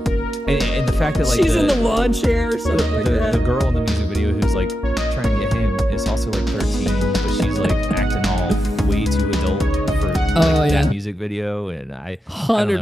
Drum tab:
CC |----------------|----------------|----------------|x---------------|
HH |x-x-x-x-x-x-x-x-|x-x-x-x-x-x-x-x-|x-x-x-x-x-x-x-x-|xxxxxxxxxxxxxxxx|
SD |----o-------o---|----o-------o---|----o-------o-oo|----o-------o---|
BD |o-----o-o-o-----|o-----o-o-o-----|o-----o-o-o-----|o-----o-o-------|

CC |----------------|
HH |xxxxxxxxxxxxxxxx|
SD |----o-------o---|
BD |o-----o-o-o-----|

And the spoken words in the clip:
and, and the fact that like she's the, in the lawn chair or the, like the, that. the girl in the music video who's like trying to get him is also like 13 but she's like acting all way too adult for like, Oh, yeah. that music video and i I don't know.